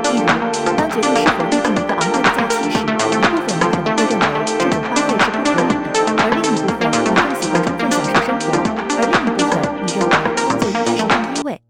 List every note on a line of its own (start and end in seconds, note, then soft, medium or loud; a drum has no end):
0.00 2.71 D3 medium
0.00 2.71 A3 medium
0.00 2.71 A#3 medium
0.00 4.68 F4 medium
0.00 10.61 G4 medium
0.00 6.64 A4 medium
0.00 10.61 G5 medium
0.04 0.08 D4 medium
0.04 open hi-hat loud
0.04 shaker medium
0.17 0.25 A#1 medium
0.17 closed hi-hat medium
0.17 shaker soft
0.29 0.33 A#3 medium
0.29 kick loud
0.29 clap loud
0.29 closed hi-hat medium
0.29 shaker soft
0.42 0.50 A#1 medium
0.42 0.48 A#3 medium
0.54 open hi-hat loud
0.54 shaker medium
0.66 0.74 A#1 medium
0.66 0.73 F3 medium
0.66 closed hi-hat soft
0.66 shaker soft
0.78 0.85 A3 medium
0.78 kick loud
0.78 closed hi-hat medium
0.78 shaker soft
0.91 0.99 A#1 medium
0.91 clap soft
0.91 closed hi-hat soft
1.03 1.07 D4 medium
1.03 open hi-hat loud
1.03 shaker medium
1.16 1.23 A#1 medium
1.16 1.19 A#3 medium
1.16 closed hi-hat medium
1.16 shaker soft
1.27 kick loud
1.27 clap loud
1.27 closed hi-hat medium
1.27 shaker soft
1.40 1.46 A#3 medium
1.40 closed hi-hat soft
1.52 1.60 A#1 medium
1.52 1.59 D4 loud
1.52 open hi-hat loud
1.52 shaker medium
1.65 1.73 A#1 medium
1.65 1.71 F3 medium
1.65 cross-stick medium
1.65 closed hi-hat medium
1.65 shaker soft
1.76 1.83 D4 medium
1.76 kick loud
1.76 closed hi-hat medium
1.76 shaker soft
1.89 1.97 A#1 medium
1.89 cross-stick medium
1.89 closed hi-hat soft
2.01 2.11 A#4 medium
2.01 open hi-hat loud
2.01 shaker medium
2.14 2.22 A#1 medium
2.14 2.18 A#3 medium
2.14 closed hi-hat medium
2.14 shaker soft
2.25 2.30 A#4 loud
2.25 kick loud
2.25 clap loud
2.25 closed hi-hat medium
2.25 shaker soft
2.38 2.46 A#1 medium
2.38 2.42 A#3 loud
2.38 kick medium
2.38 cross-stick medium
2.50 2.57 A#4 medium
2.50 open hi-hat loud
2.50 shaker medium
2.63 2.71 A#1 medium
2.63 closed hi-hat soft
2.63 shaker soft
2.75 10.58 D#3 medium
2.75 2.82 A3 medium
2.75 6.64 A3 medium
2.75 10.58 C4 medium
2.75 kick loud
2.75 closed hi-hat medium
2.75 shaker soft
2.88 2.96 F1 medium
2.88 2.94 A3 loud
2.99 3.06 A2 loud
2.99 open hi-hat loud
2.99 shaker medium
3.12 3.20 F1 medium
3.12 3.18 A3 medium
3.12 closed hi-hat medium
3.12 shaker soft
3.24 3.34 F4 medium
3.24 kick loud
3.24 clap loud
3.24 closed hi-hat medium
3.24 shaker soft
3.37 closed hi-hat soft
3.49 3.57 F1 loud
3.49 open hi-hat loud
3.49 shaker medium
3.61 3.69 F1 medium
3.61 3.68 F3 medium
3.61 cross-stick medium
3.61 closed hi-hat medium
3.61 shaker soft
3.73 3.80 F3 medium
3.73 kick loud
3.73 closed hi-hat medium
3.73 shaker soft
3.86 3.94 F1 medium
3.86 3.92 A3 loud
3.98 4.02 D4 medium
3.98 open hi-hat loud
3.98 shaker medium
4.11 4.18 F1 medium
4.11 closed hi-hat medium
4.11 shaker soft
4.22 4.26 A3 medium
4.22 kick loud
4.22 clap loud
4.22 closed hi-hat medium
4.22 shaker soft
4.35 4.43 F1 medium
4.35 4.41 A3 medium
4.47 open hi-hat loud
4.47 shaker medium
4.60 4.68 F1 medium
4.60 4.66 F3 medium
4.60 closed hi-hat medium
4.60 shaker soft
4.72 4.78 A3 medium
4.72 6.66 D#4 medium
4.72 kick loud
4.72 closed hi-hat medium
4.72 shaker soft
4.84 4.92 F1 medium
4.84 clap soft
4.96 5.00 D4 medium
4.96 open hi-hat loud
4.96 shaker medium
5.09 5.17 F1 medium
5.09 5.13 A3 medium
5.09 closed hi-hat medium
5.09 shaker soft
5.21 kick loud
5.21 clap loud
5.21 closed hi-hat medium
5.21 shaker soft
5.34 5.40 A3 medium
5.34 closed hi-hat soft
5.45 5.54 F1 loud
5.45 5.52 D4 loud
5.45 open hi-hat loud
5.45 shaker medium
5.58 5.66 F1 medium
5.58 5.64 F3 medium
5.58 cross-stick medium
5.58 closed hi-hat medium
5.58 shaker soft
5.70 5.77 D4 medium
5.70 kick loud
5.70 closed hi-hat medium
5.70 shaker soft
5.83 5.91 F1 medium
5.95 6.05 A4 medium
5.95 open hi-hat loud
5.95 shaker medium
6.07 6.15 F1 medium
6.07 6.11 A3 medium
6.07 closed hi-hat medium
6.07 shaker soft
6.19 6.23 A4 loud
6.19 kick loud
6.19 clap loud
6.19 closed hi-hat medium
6.19 shaker soft
6.32 6.40 F1 medium
6.32 6.36 A3 loud
6.32 kick medium
6.32 cross-stick medium
6.44 6.50 A4 medium
6.44 open hi-hat loud
6.44 shaker medium
6.57 6.64 F1 medium
6.57 closed hi-hat medium
6.57 shaker soft
6.68 11.42 A#3 medium
6.68 6.75 A#3 medium
6.68 10.58 G4 medium
6.68 11.42 A#4 medium
6.68 kick loud
6.68 closed hi-hat medium
6.68 shaker soft
6.81 6.89 C2 medium
6.81 6.87 A#3 loud
6.93 7.00 A#2 loud
6.93 open hi-hat loud
6.93 shaker medium
7.06 7.14 C2 medium
7.06 7.12 A3 medium
7.06 closed hi-hat medium
7.06 shaker soft
7.17 7.27 F4 medium
7.17 kick loud
7.17 clap loud
7.17 closed hi-hat medium
7.17 shaker soft
7.30 closed hi-hat soft
7.42 7.51 C2 loud
7.42 open hi-hat loud
7.42 shaker medium
7.55 7.63 C2 medium
7.55 7.61 F3 medium
7.55 cross-stick medium
7.55 closed hi-hat medium
7.55 shaker medium
7.67 7.73 F3 medium
7.67 kick loud
7.67 closed hi-hat medium
7.67 shaker soft
7.79 7.87 C2 medium
7.79 7.86 A#3 loud
7.91 7.95 D4 medium
7.91 open hi-hat loud
7.91 shaker medium
8.04 8.12 C2 medium
8.04 closed hi-hat medium
8.04 shaker soft
8.16 8.20 A#3 medium
8.16 kick loud
8.16 clap loud
8.16 closed hi-hat medium
8.16 shaker soft
8.29 8.37 C2 medium
8.29 8.35 A#3 medium
8.41 open hi-hat loud
8.41 shaker medium
8.53 8.61 C2 medium
8.53 8.59 F3 medium
8.53 closed hi-hat medium
8.53 shaker soft
8.65 8.72 A3 medium
8.65 kick loud
8.65 closed hi-hat medium
8.65 shaker soft
8.78 8.86 C2 medium
8.78 clap soft
8.90 8.94 D4 medium
8.90 open hi-hat loud
8.90 shaker medium
9.02 9.10 C2 medium
9.02 9.06 A#3 medium
9.02 closed hi-hat medium
9.02 shaker soft
9.14 kick loud
9.14 clap loud
9.14 closed hi-hat medium
9.14 shaker soft
9.27 9.33 A#3 medium
9.27 closed hi-hat soft
9.39 9.47 C2 medium
9.39 9.46 D4 loud
9.39 open hi-hat loud
9.39 shaker medium
9.52 9.59 C2 medium
9.52 9.58 F3 medium
9.52 cross-stick medium
9.52 closed hi-hat medium
9.52 shaker soft
9.63 9.70 D4 medium
9.63 kick loud
9.63 closed hi-hat medium
9.63 shaker soft
9.76 9.84 C2 medium
9.88 open hi-hat loud
9.88 shaker medium
10.01 10.09 C2 medium
10.01 10.07 F3 medium
10.01 closed hi-hat medium
10.01 shaker soft
10.12 kick loud
10.12 clap loud
10.12 closed hi-hat medium
10.12 shaker soft
10.25 10.33 C2 medium
10.25 10.29 A#3 medium
10.25 kick medium
10.25 cross-stick medium
10.37 10.47 A#4 medium
10.37 open hi-hat loud
10.37 shaker medium
10.50 10.58 C2 medium
10.50 10.56 A#2 loud
10.50 closed hi-hat medium
10.50 shaker soft
10.62 11.42 F3 medium
10.62 10.68 A#3 medium
10.62 11.42 D4 medium
10.62 11.42 G4 medium
10.62 11.42 A4 medium
10.62 11.42 G5 medium
10.62 kick loud
10.62 closed hi-hat medium
10.62 crash medium
10.62 shaker soft
10.75 10.82 A#1 medium
10.75 10.81 A#3 loud
10.86 10.93 A#2 loud
10.86 open hi-hat loud
10.86 shaker medium
10.99 11.07 A#1 medium
10.99 11.05 A3 medium
10.99 closed hi-hat medium
10.99 shaker soft
11.11 11.21 F4 medium
11.11 kick loud
11.11 clap loud
11.11 closed hi-hat medium
11.11 shaker soft
11.24 closed hi-hat soft
11.36 11.42 A#1 medium
11.36 open hi-hat loud
11.36 shaker medium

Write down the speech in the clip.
例如，当决定是否预定一个昂贵的假期时，一部分你可能会认为这种花费是不合理的，而另一部分你更喜欢充分享受生活，而另一部分你认为工作应该是第一位。